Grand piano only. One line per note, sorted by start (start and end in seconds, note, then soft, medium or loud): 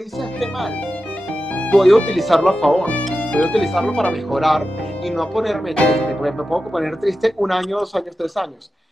0.13 1.47 C2 soft
0.36 0.73 G2 soft
0.59 0.96 D#4 soft
0.82 1.19 C5 soft
1.06 1.42 G4 soft
1.27 1.51 D#4 soft
1.51 2.84 C2 medium
1.72 2.10 C3 soft
1.97 2.33 F4 soft
2.19 2.55 D5 medium
2.42 2.79 G#4 soft
2.64 2.87 F4 medium
2.87 3.54 B1 medium
3.11 3.48 D4 soft
3.33 3.54 F4 soft
3.33 3.54 G4 soft
3.57 4.26 G2 medium
3.80 4.19 B3 soft
4.04 4.26 F4 soft
4.04 4.26 G4 soft
4.29 5.73 C2 medium
4.54 4.94 G2 soft
4.79 5.18 D#4 soft
5.02 5.43 C5 soft
5.27 5.67 G4 soft
5.53 5.77 D#4 soft
5.78 6.04 C2 medium
5.78 6.04 C3 medium
5.78 6.04 C4 medium
5.78 6.04 D#4 medium
5.78 6.04 G4 medium
5.78 6.04 D#5 medium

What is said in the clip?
dice esté mal. Voy a utilizarlo a favor. Voy a utilizarlo para mejorar y no a ponerme triste, porque me puedo poner triste un año, dos años, tres años.